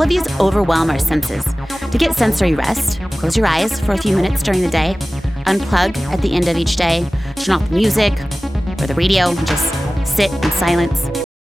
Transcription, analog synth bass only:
Already playing: C#2
0.28 E2
0.40 B1
0.87 C#2
1.82 C#2
2.17 E2
2.29 B1
2.76 C#2
3.71 C#2
4.06 E2
4.18 B1
4.65 C#2
5.60 C#2
5.95 E2
6.07 B1
6.54 C#2
7.49 C#2
7.84 E2
7.96 B1
8.43 C#2
9.38 C#2
9.73 E2
9.85 B1
10.32 C#2

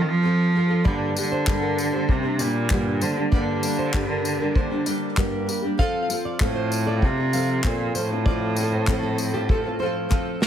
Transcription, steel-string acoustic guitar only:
0.85 D5
1.32 C5
1.62 A#4
1.93 C5
2.39 D5
3.02 C5
3.32 D5
3.79 C5
4.10 A#4
4.40 A#4
4.55 C5
4.86 D5
5.17 A#4
5.79 F5
6.25 D5
6.56 C5
6.87 D5
7.34 F5
7.95 C5
8.26 D5
8.72 C5
9.03 A4
9.34 G4
9.50 A4
9.80 C5
10.12 A4

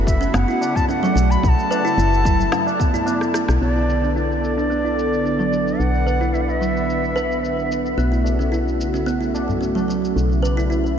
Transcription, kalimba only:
0.21 C#4
0.34 B3
0.48 E4
0.89 C#4
1.03 F#3
1.16 F#3
1.71 B4
1.85 E4
1.98 E4
2.25 F#3
2.80 B3
2.94 E4
3.07 B3
3.34 E4
3.62 B3
3.76 E4
4.03 D4
4.16 E4
4.58 D4
4.70 B3
4.84 E4
5.25 D4
5.39 F#3
5.52 F#3
6.06 B4
6.21 E4
6.34 E4
6.61 F#3
7.16 B4
7.98 B3
8.12 E4
8.39 C#4
8.52 E4
8.94 C#4
9.06 B3
9.21 E4
9.61 C#4
9.75 F#3
9.88 F#3
10.42 B4
10.57 E4
10.70 E4

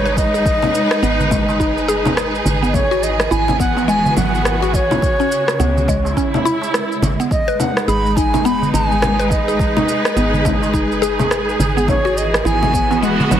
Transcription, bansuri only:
Already playing: C#5
0.17 D#5
2.69 D#5
2.74 C#5
3.03 D#5
3.31 G#5
3.60 F#5
3.88 G#5
4.17 F#5
4.74 C#5
7.31 D#5
7.60 F#5
7.88 B5
8.11 B5
8.16 G#5
8.45 B5
8.73 G#5
9.30 D#5
11.89 C#5
12.17 D#5
12.46 G#5
13.02 F#5

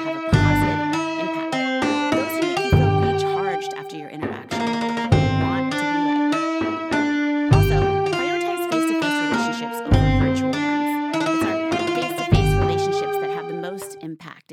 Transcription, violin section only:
Already playing: E5
0.34 D#5
0.48 D5
0.92 E5
1.52 C5
2.12 E5
2.58 G5
4.52 A#4
5.13 C5
5.73 D5
6.32 D#5
6.46 E5
6.92 D5
7.52 G5
8.12 F5
8.72 E5
9.02 D5
9.32 A#4
9.91 C5
10.51 D5
11.12 E5
11.26 E5
11.73 F5
12.32 G5

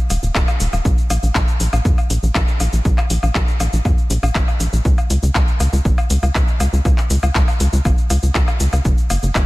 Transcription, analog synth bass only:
0.10 D#1
0.23 D#1
0.35 D#1
0.60 D#1
0.73 D#1
0.85 A#1
1.10 A#1
1.23 A#1
1.35 A#1
1.60 A#1
1.73 A#1
1.85 F2
2.10 A#1
2.23 A#1
2.35 A#1
2.60 A#1
2.73 A#1
2.85 A#1
3.10 A#1
3.23 A#1
3.35 A#1
3.60 A#1
3.73 A#1
3.85 F2
4.10 A#1
4.23 A#1
4.35 G#1
4.60 A#1
4.73 A#1
4.85 C#2
5.10 C#2
5.23 C#2
5.35 C#2
5.60 C#2
5.73 C#2
5.85 G#1
6.10 C#2
6.23 C#2
6.35 C#2
6.60 C#2
6.73 C#2
6.85 C#2
7.10 C#2
7.23 C#2
7.35 C#2
7.60 C#2
7.73 C#2
7.85 G#1
8.10 C#2
8.23 C#2
8.35 C#2
8.60 C#2
8.73 C#2
8.85 F#1
9.10 F#1
9.23 F#1
9.35 F#1

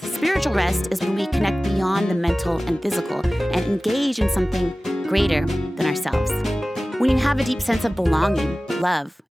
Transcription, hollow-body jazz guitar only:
0.35 G#4 C#5
0.54 F#4 A#4
1.02 F4 G#4
1.19 D#4 F#4
1.33 C#4 F4
1.41 D#4
1.47 C#4 F4
2.29 A#4 C#5
2.45 F#4 A#4
2.92 F4 G#4
3.09 F#4 A#4
3.24 F4 C5
3.32 A#4
3.40 G#4 C5
4.21 A#4 C#5
4.38 F#4 A#4
4.86 C#4 G#4
5.04 D#4 F#4
5.19 C#4 F4
6.13 G#4 C5
6.30 F#4 A#4
6.44 D#4 G#4
6.62 G#4 C5
6.77 D#4 G#4
6.92 F#4 A#4
7.08 G#4 C5
8.06 F4 G#4
8.22 C5 D#5
8.37 G#4 C#5
8.70 F4 A#4

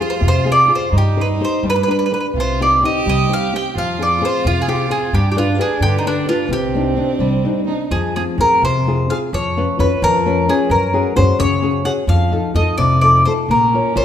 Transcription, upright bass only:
0.21 F2
0.92 G2
1.63 G2
2.34 C2
3.06 C2
3.76 F2
4.45 F2
5.13 G2
5.80 G2
6.49 C2
7.19 C2
7.91 F2
8.38 F2
8.62 F2
9.33 F2
9.79 F2
10.02 F2
10.70 F#2
11.17 F#2
11.40 F#2
12.07 F2
12.54 F2
12.78 F2
13.48 A#1
13.96 A#1

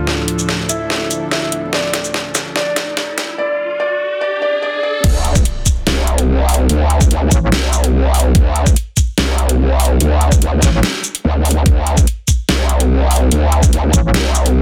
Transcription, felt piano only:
Already playing: F4
0.69 E4
1.31 E4
1.73 D5
2.56 D5
3.38 D5
3.80 D5
4.21 D5
4.42 D5
4.62 D5
4.83 D5

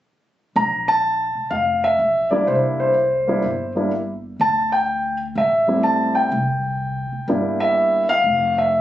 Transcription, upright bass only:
0.56 A#1
1.35 muted upright bass stroke
1.51 F1
1.99 A#1
2.47 C2
3.42 G1
4.40 D2
5.35 A1
6.32 C2
7.12 muted upright bass stroke
7.28 G1
8.24 F1

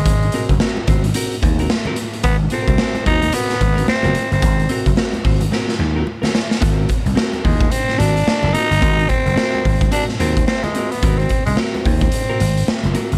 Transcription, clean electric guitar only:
0.34 C4 F#4 A#4
0.60 C4 F#4 A#4
0.77 muted clean electric guitar stroke
0.87 C4 F#4 C5
1.03 muted clean electric guitar stroke
1.15 C4 F#4 A#4
1.43 muted clean electric guitar stroke
1.60 C4 F#4 A#4
1.71 muted clean electric guitar stroke
1.87 C4 F#4 A#4
1.98 muted clean electric guitar stroke
2.14 muted clean electric guitar stroke
2.52 C4 F#4 A#4
2.79 C4 F#4 A#4
2.96 muted clean electric guitar stroke
3.06 C4 F#4 C5
3.22 muted clean electric guitar stroke
3.33 C4 F#4 A#4
3.60 muted clean electric guitar stroke
3.76 C4 F#4 A#4
4.04 C4 F#4 A#4
4.15 muted clean electric guitar stroke
4.32 muted clean electric guitar stroke
4.70 C4 F#4 A#4
4.97 C4 F#4 A#4
5.14 muted clean electric guitar stroke
5.24 C4 F#4 C5
5.41 muted clean electric guitar stroke
5.52 C4 F#4 A#4
5.80 muted clean electric guitar stroke
5.96 C4 F#4 A#4
6.07 muted clean electric guitar stroke
6.22 C4 F#4 A#4
6.33 muted clean electric guitar stroke
6.50 muted clean electric guitar stroke
6.61 B3 F4 A4
6.72 C4 F#4 A#4
7.05 muted clean electric guitar stroke
7.15 C4 F#4 A#4
7.43 muted clean electric guitar stroke
7.60 muted clean electric guitar stroke
7.88 muted clean electric guitar stroke
7.98 C4 F#4 A#4
8.16 muted clean electric guitar stroke
8.27 muted clean electric guitar stroke
8.54 C4 F#4 A#4
8.70 muted clean electric guitar stroke
8.81 C4 F#4 A#4
9.26 muted clean electric guitar stroke
9.36 C4 F#4 A#4
9.64 muted clean electric guitar stroke
9.81 muted clean electric guitar stroke
9.91 C4 F#4 A#4
10.09 muted clean electric guitar stroke
10.19 C4 F#4 A#4
10.37 muted clean electric guitar stroke
10.48 muted clean electric guitar stroke
10.75 C4 F#4 A#4
10.93 muted clean electric guitar stroke
11.03 C4 F#4 A#4
11.48 muted clean electric guitar stroke
11.58 C4 F#4 A#4
11.86 muted clean electric guitar stroke
12.03 muted clean electric guitar stroke
12.13 muted clean electric guitar stroke
12.29 C4 F#4 A#4
12.41 muted clean electric guitar stroke
12.56 muted clean electric guitar stroke
12.67 muted clean electric guitar stroke
12.94 C4 F#4 A#4
13.12 muted clean electric guitar stroke

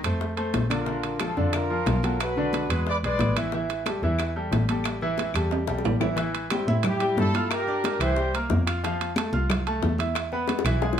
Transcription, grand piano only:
0.05 A3 A4 C5
0.37 A3 A4 C5
0.70 D3 D4 D5
0.87 D3 D4 D5
1.21 F3 F4 A4
1.37 D3 D4 D5
1.70 F3 F4 A#4
2.04 F#3 F#4 A4
2.37 D3 D4 D5
2.70 G#3 G#4 B4
3.04 G#3 G#4 B4
3.36 E3 E4 E5
3.54 E3 E4 E5
3.86 G3 G4 A4
4.03 E3 E4 E5
4.36 G3 G4 A4
4.70 G3 G4 A4
5.02 E3 E4 E5
5.35 G3 G4 A4
5.68 G3 G4 A4
6.00 E3 E4 E5
6.16 E3 E4 E5
6.50 G3 G4 G5
6.68 E4 E5 E6
7.01 G3 G4 G5
7.35 F4 F5 F6
7.67 D4 D5 D6
8.00 E3 E4 E5
8.17 G3 G4 G5
8.34 A#3 A#4 A#5
8.67 F4 F5 F6
8.84 F3 F4 F5
9.18 A3 A4 A5
9.33 F4 F5 F6
9.67 A3 A4 A5
9.99 E4 E5 E6
10.33 B3 B4 B5
10.65 E3 E4 E5
10.81 G#3 G#4 G#5

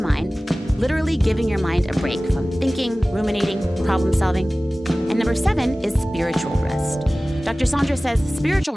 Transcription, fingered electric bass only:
0.71 B1
0.87 D#2
1.22 D2
2.31 E2
3.64 F2
3.80 D2
4.15 D2
5.26 C2
6.36 muted fingered electric bass stroke
6.56 D2
6.72 D3
7.08 D2
7.65 E2
8.16 D2
8.40 D3
8.56 D2

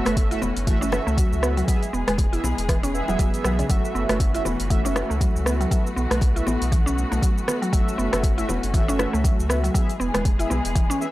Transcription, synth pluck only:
0.06 A3
0.31 E4
0.42 B3
0.67 E3
0.81 C#4
1.07 A3
1.17 F#3
1.43 B3
1.57 F#3
1.68 F#3
1.93 B3
2.08 G#3
2.33 E4
2.44 B3
2.69 E3
2.83 C#4
3.09 F#3
3.19 F#3
3.45 F#3
3.59 C#3
3.70 F#3
3.95 B3
4.09 A3
4.35 E4
4.45 B3
4.70 E3
4.85 C#4
5.10 A3
5.21 F#3
5.46 B3
5.60 F#3
5.71 F#3
5.96 B3
6.11 A3
6.36 E4
6.46 B3
6.72 E3
6.86 C#4
7.12 A3
7.22 F#3
7.48 B3
7.62 F#3
7.73 F#3
7.98 B3
8.13 A3
8.38 E4
8.49 B3
8.74 E3
8.88 C#4
9.13 A3
9.24 F#3
9.49 B3
9.64 F#3
9.74 F#3
10.00 B3
10.14 G#3
10.39 E4
10.50 B3
10.75 E3
10.90 C#4

